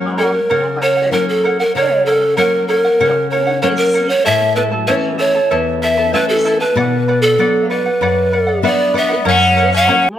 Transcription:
Already playing: F#3 A#3 C#4 A#4 C#5 F#5
0.17 A#4 C#5 F#5
0.33 C#5 F#5
0.50 C#3 A#4 C#5 F#5
0.81 A#4 C#5 F#5
0.96 C#5 F#5
1.11 F#3 A#3 C#4 A#4 C#5 F#5
1.29 A4
1.44 A#4 C#5 F#5
1.59 A#4 C#5 F#5
1.75 C#3 A#4 C#5 F#5
2.06 A4 A#4 C#5 F#5
2.21 C#5 F#5
2.37 F#3 A#3 C#4 A#4 C#5 F#5
2.68 A#4 C#5 F#5
2.84 C#5 F#5
3.00 C#3 A#4 C#5 F#5
3.30 A#4 C#5 F#5
3.47 C#5 F#5
3.62 F#3 A#3 C#4 A#4 C#5 F#5
3.77 A#4
3.94 A#4 C#5 F#5
4.09 C#5 F#5
4.25 A2 E4 A4 C#5 E5 A5
4.56 E4 A4 B4 E5 A5
4.72 E4 A4 A5
4.87 E3 A3 C#4 E4 A4 C#5 E5 A5
5.18 E4 A4 C#5 E5 A5
5.35 E4 A4 A5
5.51 E2 E4 A4 C#5 E5 A5
5.82 E4 A4 E5 A5
5.98 E4 A4 A5
6.13 E3 A3 C#4 E4 A4 B4 C#5 E5 A5
6.29 A4
6.45 E4 A4 E5 A5
6.60 E4 A4 B4 A5
6.76 B2 B4 D5 F#5
7.08 B4 D5 F#5
7.22 A4 D5 F#5
7.38 F#3 B3 D4 B4 D5 F#5
7.70 B4 D5 F#5
7.86 D5 F#5
8.01 F#2 B4 D5 F#5
8.32 B4 D5 F#5
8.47 D5 F#5
8.62 F#3 B3 D4 B4 D5 E5 F#5
8.66 D5
8.94 B3 B4 D5 E5 F#5
9.09 D5 F#5
9.25 F#2 C#4 A#4 C#5 F#5
9.56 A#4 C#5 F#5
9.73 C#4 C#5 F#5
9.88 F#3 A#3 C#4 A#4 C#5 F#5

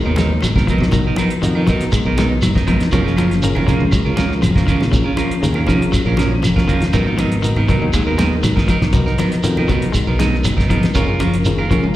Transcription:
Already playing: G#3 B3 D#4 F#4 A#4
0.05 D#2 B3 D#4 A#4
0.16 F#3 G#3 B3 D#4 A#4, snare, closed hi-hat, high conga, shekere
0.41 G#1 F#3, closed hi-hat, high conga, claves, shekere
0.45 snare
0.56 B3 D#4 A#4, kick, snare
0.67 F3 F#3 B3 D#4 A#4, kick, closed hi-hat, claves, shekere
0.78 B1, snare, high conga
0.92 F#3 B3 D#4 F#4 A#4, kick, closed hi-hat, high conga, low conga, shekere
1.07 B3 D#4 A#4
1.16 F3 F#3 B3 D#4 A#4, closed hi-hat, high conga, claves, shekere
1.30 closed hi-hat
1.42 F2 D#3 B3 D#4 F#4 A#4, closed hi-hat, shekere
1.55 B3 D#4 A#4, claves
1.67 F#3 B3 D#4 F#4 A#4, kick, snare, closed hi-hat, high conga, low conga, shekere
1.81 snare, closed hi-hat
1.92 G#3, muted fingered electric bass stroke, kick, closed hi-hat, high conga, claves, shekere
2.05 B1 B3 D#4 A#4
2.17 F#3 G#3 B3 D#4 A#4, snare, closed hi-hat, high conga, shekere
2.42 F#1 F#3, closed hi-hat, high conga, claves, shekere
2.55 B3 D#4 A#4, kick, snare, high conga
2.67 G#1 F3 F#3 B3 D#4 A#4, kick, closed hi-hat, claves, shekere
2.80 snare, closed hi-hat, high conga
2.92 F#1 F3 F#3 C#4 F4 G#4 A#4, kick, snare, closed hi-hat, high conga, low conga, shekere
3.04 C#4 F4 A#4, snare
3.16 F3 C#4 F4 A#4, closed hi-hat, high conga, claves, shekere
3.31 snare, closed hi-hat
3.42 D#3 C#4 F4 G#4 A#4, closed hi-hat, high conga, shekere
3.55 F#1 C#4 F4 A#4, low conga, claves
3.67 F3 C#4 F4 G#4 A#4, kick, snare, closed hi-hat, high conga, low conga, shekere
3.81 C#2
3.91 C#2 F#3, kick, closed hi-hat, claves, shekere
4.05 C#2 C#4 F4 A#4
4.16 F3 F#3 C#4 F4 A#4, snare, closed hi-hat, high conga, shekere
4.32 snare
4.42 F#1 F3, closed hi-hat, high conga, claves, shekere
4.56 C#4 F4 A#4, kick, snare
4.67 D#3 F3 C#4 F4 A#4, kick, closed hi-hat, claves, shekere
4.80 A#1, snare, high conga
4.92 F#3 C#4 F4 G#4 A#4, kick, closed hi-hat, high conga, low conga, shekere
5.04 C#4 F4 A#4
5.17 F3 C#4 F4 A#4, closed hi-hat, high conga, claves, shekere
5.31 closed hi-hat
5.42 D#2 D#3 C#4 F4 G#4 A#4, closed hi-hat, high conga, shekere
5.54 C#4 F4 A#4, low conga, claves
5.67 F3 C#4 F4 G#4 A#4, kick, closed hi-hat, low conga, shekere
5.82 closed hi-hat
5.91 F#3, muted fingered electric bass stroke, kick, closed hi-hat, high conga, claves, shekere
6.06 A#1 C#4 F4 A#4
6.17 F3 F#3 C#4 A#4, snare, closed hi-hat, high conga, shekere
6.43 F1 F3, snare, closed hi-hat, high conga, claves, shekere
6.56 C#4 F4 A#4, kick, snare
6.68 F#1 D#3 F3 C#4 F4 A#4, kick, closed hi-hat, claves, shekere
6.81 snare, closed hi-hat, high conga
6.93 G#1 F#3 B3 D#4 F#4 A#4, kick, closed hi-hat, high conga, low conga, shekere
7.06 B3 D#4 A#4
7.18 F3 F#3 B3 D#4 A#4, closed hi-hat, high conga, claves, shekere
7.32 closed hi-hat
7.42 D#3 B3 D#4 F#4 A#4, closed hi-hat, shekere
7.56 G#1 B3 D#4 A#4, low conga, claves
7.68 F#3 B3 D#4 F#4 A#4, kick, closed hi-hat, low conga, shekere
7.82 D#2
7.93 D#2 G#3, kick, closed hi-hat, claves, shekere
8.07 D#2 B3 D#4 A#4
8.18 F#3 G#3 B3 D#4 A#4, snare, closed hi-hat, high conga, shekere
8.43 G#1 F#3, closed hi-hat, high conga, claves, shekere
8.56 B3 D#4 A#4, kick, snare, high conga
8.68 F3 F#3 D#4 A#4, kick, closed hi-hat, claves, shekere
8.82 B1, snare, high conga
8.93 F#3 B3 D#4 F#4 A#4, kick, snare, closed hi-hat, high conga, low conga, shekere
9.06 D#4 A#4, snare
9.18 F3 F#3 B3 D#4 A#4, snare, closed hi-hat, high conga, claves, shekere
9.32 snare, closed hi-hat
9.43 F2 D#3 B3 D#4 F#4 A#4, closed hi-hat, shekere
9.57 B3 D#4 A#4, low conga, claves
9.68 F#3 B3 D#4 F#4 A#4, kick, closed hi-hat, high conga, low conga, shekere
9.82 closed hi-hat
9.92 G#3, muted fingered electric bass stroke, kick, closed hi-hat, claves, shekere
10.07 B1 B3 D#4 A#4
10.19 F#3 G#3 B3 D#4 A#4, snare, closed hi-hat, high conga, shekere
10.34 snare
10.44 F#1 F#3, closed hi-hat, high conga, claves, shekere
10.57 B3 D#4 A#4, kick, snare
10.69 G#1 F3 F#3 B3 D#4 A#4, kick, closed hi-hat, claves, shekere
10.83 snare, closed hi-hat, high conga
10.94 F#1 F#3 C#4 F4 G#4 A#4, kick, closed hi-hat, high conga, low conga, shekere
11.08 F4 A#4
11.19 F3 C#4 F4 A#4, closed hi-hat, high conga, claves, shekere
11.34 closed hi-hat
11.45 D#3 C#4 F4 G#4 A#4, closed hi-hat, shekere
11.58 F#1 F4 A#4, claves
11.70 F3 C#4 F4 G#4 A#4, kick, closed hi-hat, low conga, shekere
11.84 C#2

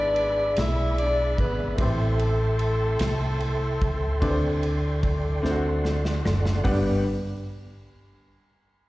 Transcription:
Already playing: G#1 G#2 G#3 B3 D4 E4 G#4 B4 D5 E5 B5
0.16 ride bell
0.56 B1 E4 E5, snare, ride bell
0.98 D4 D5, ride bell
1.38 G#1 B3 B4, kick, ride bell
1.75 A1 A2 A3 C4 E4, kick, ride bell
1.79 A3 G4 A4 C5 G5 C6
2.19 ride bell
2.59 ride bell
2.99 C2, snare, ride bell
3.40 ride bell
3.81 C#2, kick, ride bell
4.20 D2 D3 A3 C4 D4 G4 B4 D5 G5, kick, ride bell
4.29 C5
4.63 ride bell
5.03 kick, ride bell
5.42 D2 D3 A3 C4 D4 E4 A4 C5 D5 F#5, snare
5.50 F#4
5.85 snare
6.05 snare
6.25 F#1, snare
6.46 snare
6.64 G1 G2 G3 B3 D4 G4 B4 D5 F#5, kick, open hi-hat

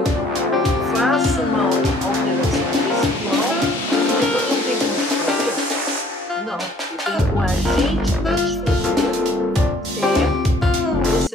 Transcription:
Already playing: F4 G4 C5 F5 A5, riser
0.05 D2 D3 A3 C4 D4 F4 D5, kick, snare, closed hi-hat
0.35 cross-stick, closed hi-hat
0.52 C4 D4 F4 G4 C5
0.64 kick, snare, closed hi-hat
0.95 closed hi-hat
1.12 F4
1.24 kick, snare, closed hi-hat
1.54 F1 C4 D4 F4 A4
1.71 closed hi-hat
1.84 C2, kick, snare, closed hi-hat
2.01 D2, cross-stick, closed hi-hat
2.14 closed hi-hat
2.43 G1 G3 A#3 C4 F4 A4, kick, closed hi-hat
2.53 snare
2.61 C2
2.73 snare, closed hi-hat
2.90 G1 A#3 C4 F4 A#4
3.03 kick, snare, closed hi-hat
3.32 G1, snare, closed hi-hat
3.35 closed hi-hat
3.38 closed hi-hat
3.41 closed hi-hat
3.47 F4, closed hi-hat
3.62 kick, snare, closed hi-hat
3.80 F1
3.92 A#3 C4 F4 A4, snare
3.97 snare
4.01 snare
4.08 G1 A#3 C4 F4 A4, snare, closed hi-hat
4.11 snare
4.17 snare
4.22 A#4, kick, snare, closed hi-hat
4.39 closed hi-hat
4.51 snare, closed hi-hat
4.80 D#1 D#3 D4 D#4 F4 G4 C5, kick, snare, closed hi-hat
4.97 snare
5.10 snare, closed hi-hat
5.27 D4 D#4 F4 G4 A#4, snare
5.39 kick, snare, closed hi-hat
5.57 snare
5.70 A#1, snare, closed hi-hat
5.87 snare
6.29 F4
6.46 F4
6.59 snare
6.79 snare
6.99 snare
7.06 F4
7.18 G1 G3 A#3 C4 F4 A4, kick, closed hi-hat, sub drop
7.48 open hi-hat
7.65 A#3 C4 F4 A#4
7.78 G1, snare, closed hi-hat
8.07 kick, closed hi-hat
8.25 F4
8.37 closed hi-hat
8.66 A#3 C4 F4 A4, kick, open hi-hat
8.84 A#3 C4 F4 A4, closed hi-hat
8.97 snare, closed hi-hat
9.13 cross-stick, closed hi-hat
9.26 closed hi-hat
9.56 D3 A3 C4 D4 F4 D5, kick, closed hi-hat
9.85 open hi-hat
10.02 C4 D4 F4 G4 C5, cross-stick
10.15 D2, snare, closed hi-hat
10.45 kick, closed hi-hat
10.62 F4, kick
10.74 cross-stick, closed hi-hat
10.92 F1
11.04 C4 D4 F4 A4, open hi-hat
11.21 closed hi-hat

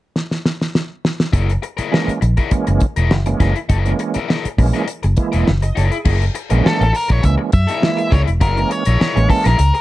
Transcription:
0.16 snare
0.31 snare
0.46 snare
0.61 snare
0.75 snare
1.05 snare
1.20 snare
1.33 F#1 E4 G#4 A#4, kick, closed hi-hat
1.50 closed hi-hat
1.62 muted overdriven electric guitar stroke, closed hi-hat
1.77 E4 G#4 A#4, muted fingered electric bass stroke, closed hi-hat
1.92 E3 G#3 A#3 C#4 E4 G#4 A#4, snare
2.08 muted fingered electric bass stroke, closed hi-hat
2.21 A#1, muted overdriven electric guitar stroke, closed hi-hat
2.37 E4 G#4 A#4, kick, closed hi-hat
2.51 E3 G#3 A#3 C#4, muted overdriven electric guitar stroke, kick, closed hi-hat
2.67 F#1, muted overdriven electric guitar stroke, closed hi-hat
2.80 kick, closed hi-hat
2.96 E1 E4 G#4 A#4, closed hi-hat
3.11 F#1, snare
3.26 E3 G#3 A#3 C#4, muted overdriven electric guitar stroke, closed hi-hat
3.40 F#1 E4 G#4 A#4, kick, snare, closed hi-hat
3.56 muted overdriven electric guitar stroke, closed hi-hat
3.69 F#1 E4 G#4 A#4, kick, closed hi-hat
3.85 E3 G#3 A#3 C#4, closed hi-hat
3.99 muted overdriven electric guitar stroke, closed hi-hat
4.14 E4 G#4 A#4, muted fingered electric bass stroke, closed hi-hat
4.28 E4 G#4 A#4, snare
4.45 muted fingered electric bass stroke, closed hi-hat
4.58 A#1 E3 G#3 A#3 C#4, muted overdriven electric guitar stroke, kick, open hi-hat
4.74 E4 G#4 A#4, closed hi-hat
4.87 muted overdriven electric guitar stroke, closed hi-hat
5.03 F#1, muted overdriven electric guitar stroke, closed hi-hat
5.17 E3 G#3 A#3 E4, kick, closed hi-hat
5.32 E1 E4 G#4 A#4, closed hi-hat
5.48 F#1, snare
5.62 D#5, muted overdriven electric guitar stroke, closed hi-hat
5.75 F#1 E4 G#4 A#4 C#5, closed hi-hat
5.91 G#4, muted overdriven electric guitar stroke, closed hi-hat
6.05 F#1 E4 G#4 A#4, kick, crash
6.22 closed hi-hat
6.35 muted overdriven electric guitar stroke, closed hi-hat
6.50 A#1 E3 G#3 A#3 C#4 E4 G#4 A#4, closed hi-hat
6.64 E4 G#4 A4 A#4, muted fingered electric bass stroke, snare
6.81 A1, closed hi-hat
6.93 A#4, muted overdriven electric guitar stroke, open hi-hat
7.08 A#1 E4 G#4 A#4 C#5, kick, closed hi-hat
7.22 C#2 E3 G#3 A#3 C#4 E5, muted overdriven electric guitar stroke, kick, closed hi-hat
7.38 muted overdriven electric guitar stroke
7.52 F#2 E5, kick, closed hi-hat
7.67 E4 G#4 A#4, closed hi-hat
7.82 E3 G#3 A#3 E4, snare
7.97 muted overdriven electric guitar stroke, closed hi-hat
8.11 C#2 E4 G#4 A#4 C#5, kick, closed hi-hat
8.27 E1, muted overdriven electric guitar stroke, closed hi-hat
8.41 F#1 E4 G#4 A#4, kick, closed hi-hat
8.57 E3 G#3 A#3 C#4, closed hi-hat
8.70 C#5, muted overdriven electric guitar stroke, closed hi-hat
8.85 A#1 E4 G#4 A#4, closed hi-hat
9.00 E4 G#4 A#4, snare
9.15 A1 E3 G#3 A#3 C#4, closed hi-hat
9.29 A4, muted overdriven electric guitar stroke, kick, open hi-hat
9.44 A#1 E4 G#4 A#4, closed hi-hat
9.58 C#2, muted overdriven electric guitar stroke, closed hi-hat
9.74 muted overdriven electric guitar stroke, closed hi-hat

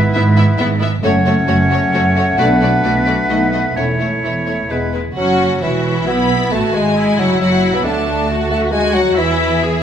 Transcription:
Already playing: B3 E4 B4 E5
0.14 G#1 G#2 B3 E4 E5
0.36 B3 E4 E5
0.58 G#1 G#2 B3 E4 E5
0.80 B3 E4 E5
1.02 F#1 F#2 A3 C#4 F#4 C#5 F#5
1.26 A3 F#4 C#5
1.48 F#1 F#2 A3 F#4 C#5
1.70 A3 F#4 C#5
1.92 F#1 F#2 A3 F#4 C#5
2.15 A3 F#4 C#5
2.37 B1 B2 A3 D4 F#4 B4 D5
2.61 A3 F#4 D5
2.83 B1 B2 A3 F#4 D5
3.07 A3 F#4 D5
3.28 B1 B2 A3 D#4 F#4 D#5
3.53 A3 F#4 D#5
3.76 E1 E2 A3 C#4 E4 C#5 E5
3.99 A3 E4 C#5
4.23 E1 E2 A3 E4 C#5
4.47 A3 E4 C#5
4.69 E1 E2 G#3 B3 E4 B4
4.93 G#3 E4 B4
5.16 F#1 F#3 C#4 F#4 F#5
5.62 E1 E3 E4 F#4 E5
6.07 B1 B3 E4 B5
6.52 A1 A3 F#4 A5
6.74 G#1 G#3 G#5
6.97 E4
7.18 F#1 F#3 F#4 F#5
7.40 F#1 F#3 F#4 F#5
7.74 B1 B3 B5
7.85 D2 A3 D4 F#4 A5
8.30 F#4
8.51 A3 A5
8.72 G#3 F#4 G#5
8.95 F#3 F#5
9.17 E2 E3 E4 G#4 E5
9.63 G#4

